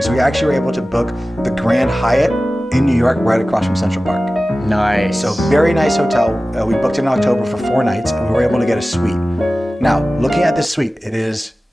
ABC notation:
X:1
M:4/4
L:1/8
Q:"Swing" 1/4=135
K:Ebm
V:1 name="Grand piano"
B d B3 z2 d | =B d B3 z3 | z2 f e z4 | z2 f e z2 d2 |
e2 f2 e d3 | z2 d2 =d2 f2 |]
V:2 name="Grand piano" clef=bass
[E,,E,]2 [G,DE] z B,,,2 [G,DE] z | =B,,,2 [=A,=B,=D] z =E,,2 [^F,^G,D=E] z | G,,2 [G,B,E] z D,,2 [G,B,E] z | [E,,=G,]2 [G,DE] z B,,,2 [G,DE] z |
[A,,A,]2 [A,CG] z [E,,E,]2 [A,CG] z | F,,2 [A,EF] z [B,,,=D,]2 [A,B,=D] z |]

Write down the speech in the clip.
So we actually were able to book the Grand Hyatt in New York, right across from Central Park. nice. So very nice hotel. Uh, we booked it in October for four nights. We were able to get a suite. Now, looking at this suite, it is